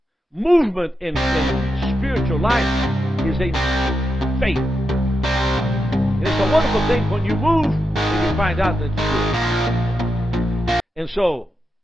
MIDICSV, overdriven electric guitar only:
0, 0, Header, 1, 2, 480
1, 0, Start_track
1, 0, Key_signature, -3, "minor"
1, 0, Tempo, 681044
1, 818, Time_signature, 4, 2, 24, 8
1, 7613, End_track
2, 0, Start_track
2, 0, Title_t, "Overdriven electric guitar"
2, 0, Program_c, 0, 29
2, 819, Note_on_c, 0, 48, 81
2, 822, Note_on_c, 0, 55, 86
2, 824, Note_on_c, 0, 60, 93
2, 1044, Note_off_c, 0, 48, 0
2, 1046, Note_off_c, 0, 55, 0
2, 1047, Note_off_c, 0, 60, 0
2, 1055, Note_on_c, 0, 48, 71
2, 1060, Note_on_c, 0, 55, 77
2, 1273, Note_off_c, 0, 48, 0
2, 1276, Note_off_c, 0, 55, 0
2, 1290, Note_on_c, 0, 55, 77
2, 1291, Note_on_c, 0, 48, 69
2, 1511, Note_off_c, 0, 48, 0
2, 1511, Note_off_c, 0, 55, 0
2, 1526, Note_on_c, 0, 48, 64
2, 1533, Note_on_c, 0, 55, 71
2, 1749, Note_off_c, 0, 48, 0
2, 1753, Note_off_c, 0, 55, 0
2, 1761, Note_on_c, 0, 48, 91
2, 1764, Note_on_c, 0, 55, 86
2, 1769, Note_on_c, 0, 60, 98
2, 1990, Note_off_c, 0, 48, 0
2, 1991, Note_off_c, 0, 55, 0
2, 1998, Note_on_c, 0, 48, 70
2, 2000, Note_off_c, 0, 60, 0
2, 2000, Note_on_c, 0, 55, 73
2, 2225, Note_off_c, 0, 48, 0
2, 2226, Note_off_c, 0, 55, 0
2, 2245, Note_on_c, 0, 48, 73
2, 2247, Note_on_c, 0, 55, 80
2, 2469, Note_off_c, 0, 48, 0
2, 2469, Note_off_c, 0, 55, 0
2, 2493, Note_on_c, 0, 48, 79
2, 2500, Note_on_c, 0, 55, 83
2, 2502, Note_on_c, 0, 60, 94
2, 2719, Note_off_c, 0, 55, 0
2, 2722, Note_off_c, 0, 48, 0
2, 2727, Note_off_c, 0, 60, 0
2, 2727, Note_on_c, 0, 55, 84
2, 2730, Note_on_c, 0, 48, 67
2, 2950, Note_off_c, 0, 55, 0
2, 2951, Note_off_c, 0, 48, 0
2, 2968, Note_on_c, 0, 48, 65
2, 2974, Note_on_c, 0, 55, 79
2, 3190, Note_off_c, 0, 48, 0
2, 3193, Note_off_c, 0, 55, 0
2, 3212, Note_on_c, 0, 48, 70
2, 3214, Note_on_c, 0, 55, 75
2, 3432, Note_off_c, 0, 48, 0
2, 3433, Note_off_c, 0, 55, 0
2, 3447, Note_on_c, 0, 48, 69
2, 3451, Note_on_c, 0, 55, 71
2, 3670, Note_off_c, 0, 48, 0
2, 3671, Note_off_c, 0, 55, 0
2, 3689, Note_on_c, 0, 48, 82
2, 3697, Note_on_c, 0, 55, 86
2, 3699, Note_on_c, 0, 60, 86
2, 3920, Note_off_c, 0, 48, 0
2, 3924, Note_off_c, 0, 55, 0
2, 3925, Note_off_c, 0, 60, 0
2, 3938, Note_on_c, 0, 48, 66
2, 3941, Note_on_c, 0, 55, 76
2, 4155, Note_off_c, 0, 48, 0
2, 4156, Note_off_c, 0, 55, 0
2, 4176, Note_on_c, 0, 48, 79
2, 4178, Note_on_c, 0, 55, 77
2, 4394, Note_off_c, 0, 48, 0
2, 4395, Note_off_c, 0, 55, 0
2, 4409, Note_on_c, 0, 44, 88
2, 4411, Note_on_c, 0, 51, 80
2, 4416, Note_on_c, 0, 56, 93
2, 4640, Note_off_c, 0, 44, 0
2, 4641, Note_off_c, 0, 51, 0
2, 4643, Note_off_c, 0, 56, 0
2, 4649, Note_on_c, 0, 44, 85
2, 4655, Note_on_c, 0, 51, 94
2, 4659, Note_on_c, 0, 56, 87
2, 4880, Note_off_c, 0, 44, 0
2, 4883, Note_off_c, 0, 51, 0
2, 4885, Note_off_c, 0, 56, 0
2, 4899, Note_on_c, 0, 44, 70
2, 4901, Note_on_c, 0, 51, 77
2, 5115, Note_off_c, 0, 44, 0
2, 5116, Note_off_c, 0, 51, 0
2, 5141, Note_on_c, 0, 44, 68
2, 5148, Note_on_c, 0, 51, 84
2, 5356, Note_off_c, 0, 44, 0
2, 5359, Note_off_c, 0, 51, 0
2, 5380, Note_on_c, 0, 44, 66
2, 5387, Note_on_c, 0, 51, 75
2, 5595, Note_off_c, 0, 44, 0
2, 5599, Note_off_c, 0, 51, 0
2, 5609, Note_on_c, 0, 44, 87
2, 5613, Note_on_c, 0, 51, 89
2, 5622, Note_on_c, 0, 56, 97
2, 5839, Note_off_c, 0, 44, 0
2, 5841, Note_off_c, 0, 51, 0
2, 5846, Note_off_c, 0, 56, 0
2, 5852, Note_on_c, 0, 44, 67
2, 5854, Note_on_c, 0, 51, 84
2, 6071, Note_off_c, 0, 44, 0
2, 6072, Note_off_c, 0, 51, 0
2, 6091, Note_on_c, 0, 44, 63
2, 6099, Note_on_c, 0, 51, 77
2, 6310, Note_off_c, 0, 44, 0
2, 6314, Note_off_c, 0, 51, 0
2, 6327, Note_on_c, 0, 44, 84
2, 6330, Note_on_c, 0, 51, 82
2, 6335, Note_on_c, 0, 56, 84
2, 6558, Note_off_c, 0, 44, 0
2, 6559, Note_off_c, 0, 51, 0
2, 6561, Note_off_c, 0, 56, 0
2, 6575, Note_on_c, 0, 46, 76
2, 6581, Note_on_c, 0, 53, 88
2, 6584, Note_on_c, 0, 58, 97
2, 6802, Note_off_c, 0, 46, 0
2, 6805, Note_off_c, 0, 53, 0
2, 6806, Note_off_c, 0, 58, 0
2, 6814, Note_on_c, 0, 46, 70
2, 6817, Note_on_c, 0, 53, 77
2, 7031, Note_off_c, 0, 46, 0
2, 7033, Note_off_c, 0, 53, 0
2, 7044, Note_on_c, 0, 46, 75
2, 7048, Note_on_c, 0, 53, 76
2, 7266, Note_off_c, 0, 46, 0
2, 7268, Note_off_c, 0, 53, 0
2, 7285, Note_on_c, 0, 46, 69
2, 7289, Note_on_c, 0, 53, 73
2, 7506, Note_off_c, 0, 46, 0
2, 7508, Note_off_c, 0, 53, 0
2, 7526, Note_on_c, 0, 46, 79
2, 7529, Note_on_c, 0, 53, 94
2, 7535, Note_on_c, 0, 58, 88
2, 7613, Note_off_c, 0, 46, 0
2, 7613, Note_off_c, 0, 53, 0
2, 7613, Note_off_c, 0, 58, 0
2, 7613, End_track
0, 0, End_of_file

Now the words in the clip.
Movement in, in, in spiritual life is a faith. And it's a wonderful thing when you move and you find out that's good. And so,